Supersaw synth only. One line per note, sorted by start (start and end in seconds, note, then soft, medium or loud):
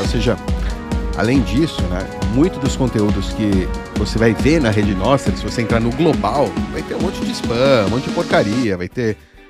0.05 0.62 B3 medium
0.05 0.62 B4 medium
0.70 1.27 A#3 medium
0.70 1.27 A#4 medium
1.35 1.92 C#4 medium
1.35 1.92 C#5 medium
2.00 2.25 B3 medium
2.00 2.25 B4 medium
2.44 2.69 B3 medium
2.44 2.69 B4 medium
2.87 3.44 C#4 medium
2.87 3.44 C#5 loud
3.52 4.09 A#3 medium
3.52 4.09 A#4 medium
4.18 4.75 A#3 medium
4.18 4.75 A#4 medium
4.83 5.40 C#4 medium
4.83 5.40 C#5 medium
5.48 5.73 B3 medium
5.48 5.73 B4 medium
5.91 6.16 G#3 medium
5.91 6.17 G#4 medium
6.35 6.92 F#3 medium
6.35 6.92 F#4 loud
7.00 7.57 B3 medium
7.00 7.57 B4 loud
7.65 8.22 A#3 medium
7.65 8.22 A#4 medium
8.31 8.65 C#4 medium
8.31 8.65 C#5 loud